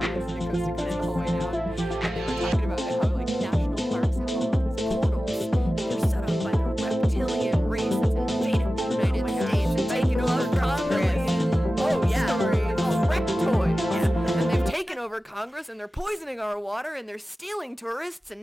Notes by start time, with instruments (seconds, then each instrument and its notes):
Already playing: analog synth bass A1, analog synth pad A3 A4 C5 F5, ambient pad F4 A4 C5 A5
0.03 synth arpeggio sound F4, clap, maracas
0.15 synth arpeggio sound G3, analog polysynth C4
0.28 synth arpeggio sound F3, maracas
0.40 synth arpeggio sound F3, maracas
0.53 synth arpeggio sound F3, analog polysynth F4, maracas
0.65 synth arpeggio sound E3
0.78 analog polysynth D4, synth arpeggio sound F4, maracas
0.90 synth arpeggio sound G3, maracas
1.02 synth arpeggio sound F3, maracas
1.15 synth arpeggio sound F3, analog polysynth C4
1.27 synth arpeggio sound F3, maracas
1.40 synth arpeggio sound E3, maracas
1.53 analog polysynth E4, synth arpeggio sound F4, reverse cymbal, maracas
1.66 synth arpeggio sound G3
1.78 synth arpeggio sound F3, analog polysynth G4, maracas
1.91 synth arpeggio sound F4, maracas
2.03 synth arpeggio sound F3, clap, maracas
2.15 synth arpeggio sound F3, analog polysynth A4
2.28 synth arpeggio sound C4, maracas
2.41 synth arpeggio sound F4, maracas
2.53 analog synth pad A3 A4 C5 E5, synth arpeggio sound A3, ambient pad E4, analog polysynth E4, kick, maracas
2.66 synth arpeggio sound G3
2.73 ambient pad A4
2.78 analog polysynth C4, synth arpeggio sound A4, open hi-hat, maracas
2.90 synth arpeggio sound B3, maracas
3.03 synth arpeggio sound A3, kick, maracas
3.15 synth arpeggio sound A3, analog polysynth B3
3.28 synth arpeggio sound A3, open hi-hat, maracas
3.40 synth arpeggio sound G3, maracas
3.52 analog polysynth D4, synth arpeggio sound A4, kick, low conga, maracas
3.65 synth arpeggio sound B3
3.77 synth arpeggio sound A3, analog polysynth B3, open hi-hat, maracas
3.90 synth arpeggio sound A3, maracas
4.03 synth arpeggio sound A3, kick, maracas
4.15 synth arpeggio sound G3, analog polysynth B3
4.28 synth arpeggio sound A4, open hi-hat, maracas
4.41 synth arpeggio sound B3, maracas
4.53 synth arpeggio sound A3, analog polysynth C4, kick, maracas
4.66 synth arpeggio sound A3
4.78 analog polysynth A3, synth arpeggio sound A3, open hi-hat, maracas
4.91 synth arpeggio sound G3, maracas
5.03 synth arpeggio sound A4, kick, maracas
5.15 analog polysynth G3, synth arpeggio sound B3
5.28 synth arpeggio sound A3, open hi-hat, maracas
5.41 synth arpeggio sound A3, maracas
5.53 synth arpeggio sound A3, analog polysynth B3, kick, maracas
5.65 synth arpeggio sound G3, low conga
5.78 analog polysynth G3, synth arpeggio sound A4, open hi-hat, maracas
5.90 synth arpeggio sound B3, maracas
6.03 synth arpeggio sound A3, kick, maracas
6.15 analog polysynth G3, synth arpeggio sound A3
6.27 synth arpeggio sound A3, open hi-hat, low conga, maracas
6.40 synth arpeggio sound G3, maracas
6.53 analog polysynth E4, synth arpeggio sound A4, kick, maracas
6.66 synth arpeggio sound B3
6.78 synth arpeggio sound A3, analog polysynth C4, open hi-hat, maracas
6.90 synth arpeggio sound A3, maracas
7.03 synth arpeggio sound A3, kick, maracas
7.16 synth arpeggio sound G3, analog polysynth B3
7.28 synth arpeggio sound A4, open hi-hat, maracas
7.40 synth arpeggio sound B3, maracas
7.52 synth arpeggio sound A3, analog polysynth D4, kick, low conga, maracas
7.66 synth arpeggio sound A3
7.78 synth arpeggio sound A3, analog polysynth B3, open hi-hat, maracas
7.90 synth arpeggio sound G3, maracas
8.03 synth arpeggio sound A4, kick, maracas
8.16 synth arpeggio sound B3, analog polysynth B3
8.28 synth arpeggio sound A3, open hi-hat, maracas
8.40 synth arpeggio sound A3, maracas
8.53 synth arpeggio sound A3, analog polysynth E4, kick, maracas
8.65 synth arpeggio sound G3
8.78 analog polysynth C4, synth arpeggio sound A4, open hi-hat, maracas
8.90 synth arpeggio sound B3, maracas
9.03 synth arpeggio sound A3, kick, maracas
9.15 synth arpeggio sound A3, analog polysynth B3
9.28 synth arpeggio sound A3, open hi-hat, maracas
9.40 synth arpeggio sound G3, maracas
9.53 analog polysynth D4, synth arpeggio sound A4, kick, maracas
9.65 synth arpeggio sound B3, low conga
9.78 synth arpeggio sound G3, analog polysynth C4, open hi-hat, maracas
9.90 synth arpeggio sound E4, maracas
10.03 synth arpeggio sound E4, kick, maracas
10.15 synth arpeggio sound B3, analog polysynth B3
10.27 synth arpeggio sound A4, open hi-hat, low conga, maracas
10.40 synth arpeggio sound B3, open hi-hat, maracas
10.53 synth arpeggio sound F3, ambient pad A3, analog polysynth F4, analog synth pad F5, kick, riser, maracas
10.65 synth arpeggio sound E3
10.71 ambient pad C5
10.75 analog polysynth D4, ambient pad F4, synth arpeggio sound F4, open hi-hat, maracas
10.90 synth arpeggio sound G3, maracas
11.03 synth arpeggio sound G3, kick, maracas
11.15 synth arpeggio sound F3, analog polysynth C4
11.28 synth arpeggio sound F3, open hi-hat, maracas
11.39 synth arpeggio sound E3, ambient pad A5, maracas
11.52 analog polysynth E4, synth arpeggio sound F4, kick, low conga, maracas
11.65 synth arpeggio sound G3
11.78 synth arpeggio sound G3, analog polysynth C4, open hi-hat, maracas
11.90 synth arpeggio sound F3, maracas
12.02 synth arpeggio sound F3, kick, maracas
12.15 synth arpeggio sound E3, analog polysynth C4
12.28 synth arpeggio sound F4, open hi-hat, maracas
12.40 synth arpeggio sound G3, maracas
12.53 synth arpeggio sound G3, analog polysynth A4, kick, maracas
12.65 synth arpeggio sound F3
12.78 synth arpeggio sound F3, analog polysynth F4, open hi-hat, maracas
12.90 synth arpeggio sound E3, maracas
13.03 synth arpeggio sound F4, kick, maracas
13.15 synth arpeggio sound G3, analog polysynth E4
13.27 synth arpeggio sound G3, open hi-hat, maracas
13.41 synth arpeggio sound F3, maracas
13.53 synth arpeggio sound F3, analog polysynth G4, kick, maracas
13.65 synth arpeggio sound E3, low conga
13.78 analog polysynth E4, synth arpeggio sound F4, open hi-hat, maracas
13.91 synth arpeggio sound G3, maracas
14.03 synth arpeggio sound G3, kick, maracas
14.16 synth arpeggio sound F3, analog polysynth E4
14.28 synth arpeggio sound F3, open hi-hat, low conga, maracas
14.41 synth arpeggio sound E3, maracas
14.53 synth arpeggio sound F4, analog polysynth F4, analog synth pad G5, kick, maracas
14.66 synth arpeggio sound G3